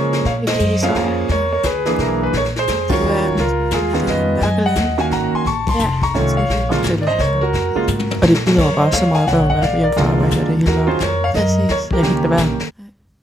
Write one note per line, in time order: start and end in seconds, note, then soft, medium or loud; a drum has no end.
0.00 0.19 C#3 medium
0.00 0.22 F3 medium
0.00 0.22 G#3 medium
0.00 0.22 A#3 medium
0.00 0.22 C#4 medium
0.00 0.22 G#4 medium
0.00 0.24 A#4 medium
0.00 0.26 C#5 medium
0.13 snare soft
0.25 0.58 A#2 medium
0.25 0.33 C#5 medium
0.25 0.31 F5 medium
0.25 brush sweep soft
0.25 kick soft
0.25 snare soft
0.46 0.80 C5 medium
0.46 0.83 D#5 medium
0.46 snare medium
0.46 ride medium
0.59 0.93 F#2 medium
0.59 hi-hat pedal medium
0.82 1.27 F3 medium
0.82 1.27 A#3 medium
0.82 1.27 C#4 medium
0.82 1.27 G#4 medium
0.82 1.28 C#5 medium
0.82 1.27 F5 medium
0.82 snare soft
0.94 1.28 F2 medium
0.94 kick soft
0.94 snare soft
1.28 1.62 E2 medium
1.28 1.51 A#4 medium
1.28 1.51 C#5 medium
1.28 brush sweep soft
1.28 kick soft
1.28 snare soft
1.52 1.64 A#4 medium
1.52 1.65 C#5 medium
1.63 1.97 D2 medium
1.63 1.85 G#4 medium
1.63 1.96 B4 medium
1.63 kick soft
1.63 snare medium
1.63 hi-hat pedal medium
1.85 2.31 E3 medium
1.85 2.31 A#3 medium
1.85 2.31 D4 medium
1.85 2.22 G#4 medium
1.85 snare soft
1.98 2.32 B1 medium
1.98 2.20 E4 medium
1.98 2.22 A#4 medium
1.98 kick soft
1.98 snare soft
2.23 2.34 G#4 medium
2.23 2.34 B4 medium
2.33 2.67 A#1 medium
2.33 brush sweep soft
2.33 kick soft
2.33 snare soft
2.37 2.43 A#4 medium
2.37 2.42 C#5 medium
2.44 snare soft
2.56 2.89 G#4 medium
2.56 2.93 C5 medium
2.56 snare soft
2.67 3.01 F2 medium
2.67 kick soft
2.67 snare medium
2.67 hi-hat pedal medium
2.89 3.35 D#3 medium
2.89 3.35 F#3 medium
2.89 3.35 C#4 medium
2.89 3.35 F4 medium
2.89 3.40 C#5 medium
2.89 kick medium
2.89 crash medium
2.93 3.36 A#4 medium
3.02 3.36 D#2 medium
3.37 3.70 C#2 medium
3.37 3.71 F4 medium
3.37 3.74 A#4 medium
3.37 brush sweep soft
3.37 kick soft
3.37 snare soft
3.71 4.05 D#2 medium
3.71 3.93 F4 medium
3.71 4.08 G#4 medium
3.71 kick soft
3.71 snare medium
3.71 hi-hat pedal medium
3.93 4.38 D#3 medium
3.93 4.39 B3 medium
3.93 4.39 C#4 medium
3.93 4.39 F4 medium
3.93 snare soft
4.06 4.40 F2 medium
4.06 4.42 D#5 medium
4.06 kick soft
4.06 snare soft
4.10 4.41 B4 medium
4.40 4.74 F#2 medium
4.40 4.63 D#5 medium
4.40 4.65 G#5 medium
4.40 brush sweep soft
4.40 kick soft
4.40 snare soft
4.66 4.97 D#5 medium
4.66 5.00 F#5 medium
4.75 5.09 D#2 medium
4.75 kick soft
4.75 snare medium
4.75 hi-hat pedal medium
4.98 5.43 D#3 medium
4.98 5.43 A#3 medium
4.98 5.43 C#4 medium
4.98 5.43 F#4 medium
4.98 5.06 F5 medium
4.98 5.05 G#5 loud
4.98 snare soft
5.10 5.31 G#1 medium
5.10 5.32 F#5 medium
5.10 5.32 A#5 loud
5.10 kick soft
5.10 snare soft
5.32 5.46 G#5 medium
5.32 5.47 C6 medium
5.32 muted upright bass stroke soft
5.45 5.79 A1 medium
5.45 5.67 A5 medium
5.45 5.69 C#6 medium
5.45 brush sweep soft
5.45 kick soft
5.45 snare soft
5.67 6.01 A5 medium
5.67 6.00 C6 medium
5.67 kick medium
5.67 crash medium
5.79 6.13 F1 medium
5.79 hi-hat pedal medium
6.02 6.14 A#5 medium
6.02 6.16 C#6 loud
6.02 kick soft
6.02 snare soft
6.14 6.48 C2 medium
6.14 6.34 D#3 medium
6.14 6.34 A3 medium
6.14 6.34 C#4 medium
6.14 6.34 F4 medium
6.14 6.36 A4 medium
6.14 6.35 C#5 medium
6.14 kick soft
6.14 snare soft
6.37 6.81 C#5 medium
6.37 6.81 F5 medium
6.49 6.82 A#1 medium
6.49 brush sweep soft
6.49 kick soft
6.49 snare soft
6.71 6.83 C#3 medium
6.71 6.83 G#3 medium
6.71 6.83 A#3 medium
6.71 6.83 F4 medium
6.71 snare soft
6.83 7.17 G#1 medium
6.83 kick soft
6.83 snare medium
6.83 hi-hat pedal medium
7.01 7.06 D5 medium
7.07 7.18 C5 medium
7.07 7.19 D#5 loud
7.18 7.52 C#2 medium
7.18 7.40 A#4 medium
7.18 7.42 C#5 medium
7.18 kick soft
7.18 snare soft
7.41 8.42 F#4 medium
7.41 8.41 A#4 medium
7.53 7.73 F2 medium
7.53 brush sweep soft
7.53 kick soft
7.53 snare soft
7.74 7.87 C#3 medium
7.74 7.87 G#3 medium
7.74 7.87 A#3 medium
7.74 7.87 F4 medium
7.74 muted upright bass stroke soft
7.87 8.21 G#2 medium
7.87 hi-hat pedal medium
7.87 high tom soft
7.99 high tom medium
8.11 high tom medium
8.22 8.56 A#2 medium
8.22 snare medium
8.34 snare medium
8.46 snare medium
8.57 8.91 F#2 medium
8.57 8.74 A#4 medium
8.57 8.73 C#5 medium
8.57 brush sweep soft
8.57 kick medium
8.57 snare soft
8.57 crash medium
8.74 8.79 C#5 medium
8.81 8.92 C5 medium
8.81 8.92 D#5 medium
8.92 9.25 D#2 medium
8.92 9.14 C#5 medium
8.92 9.14 F5 medium
8.92 kick soft
8.92 snare medium
8.92 hi-hat pedal soft
9.14 9.27 F5 medium
9.14 9.27 G#5 medium
9.14 snare soft
9.27 9.38 C#2 medium
9.27 9.48 C#5 medium
9.27 9.47 F#5 medium
9.27 kick soft
9.27 snare soft
9.38 9.49 A#1 medium
9.50 9.60 F#1 medium
9.50 9.61 D#5 medium
9.50 9.62 F#5 medium
9.62 9.95 A#1 medium
9.62 9.82 D5 medium
9.62 9.84 F5 medium
9.62 brush sweep medium
9.62 kick soft
9.62 snare soft
9.83 10.49 A#4 medium
9.83 10.48 D5 medium
9.96 10.30 C2 medium
9.96 10.48 D3 medium
9.96 10.48 G#3 medium
9.96 10.48 A#3 medium
9.96 10.49 F4 medium
9.96 kick soft
9.96 snare soft
10.30 10.64 D2 medium
10.30 kick soft
10.30 snare medium
10.30 hi-hat pedal medium
10.65 10.99 D#2 medium
10.65 10.87 F#4 medium
10.65 10.87 A#4 medium
10.65 brush sweep soft
10.65 kick soft
10.65 snare soft
10.87 10.98 D#3 medium
10.87 10.98 F#3 medium
10.87 10.99 C#4 medium
10.87 10.98 F4 medium
10.87 11.00 G#4 medium
10.87 11.00 C5 medium
11.00 11.33 F2 medium
11.00 11.22 A#4 medium
11.00 11.23 C#5 medium
11.00 kick soft
11.00 snare medium
11.00 hi-hat pedal medium
11.24 11.29 C#5 medium
11.24 11.29 F5 medium
11.34 11.68 F#2 medium
11.34 11.67 A#4 medium
11.34 11.67 D#5 medium
11.34 kick soft
11.34 snare soft
11.69 12.02 D#2 medium
11.69 11.76 A#4 medium
11.69 11.76 C#5 medium
11.69 brush sweep soft
11.69 kick soft
11.69 snare medium
11.91 12.01 G4 medium
11.91 12.57 A#4 medium
11.91 kick medium
12.02 12.37 C#2 medium
12.02 12.55 D#3 medium
12.02 12.55 A#3 medium
12.02 12.55 C#4 medium
12.02 12.55 G4 medium
12.02 kick soft
12.02 snare soft
12.37 12.58 A#1 medium
12.37 kick soft
12.37 snare medium
12.37 hi-hat pedal medium
12.59 muted upright bass stroke soft
12.59 snare soft